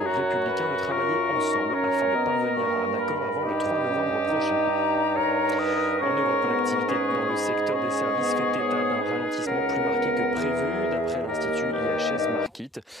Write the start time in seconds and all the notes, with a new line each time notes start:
Already playing: F#2 A#5
0.06 F#4 C#5
0.47 B4 B5
0.90 F4 A#4 C#6
1.32 D#4
1.73 C#4 A#4 C#5 A#5
2.15 B3 D#5
2.55 G2 A#3 A#4 C#6
3.00 B5
3.43 D#4 G4 D#5
3.86 C#4
4.29 D#4 A#5
4.72 D#4
5.16 A#4 C#5
5.59 B4 D#6
6.00 G#2 C#4 A#4 C#5 C#6
6.44 B3
6.88 C#4 G#4 B4
7.30 D#4 D#5 B5
7.72 C#4 G#4 C#6
8.15 B3
8.58 B3 C#5 D#6
9.02 D#4 B4
9.46 C#2 C#4 A#4 F#5
9.92 B3
10.37 E2 G#4 E5
11.27 D#2 A#3 G4 A#4 D#5
11.73 G4 B4
12.18 G2 D#4 G4 A#4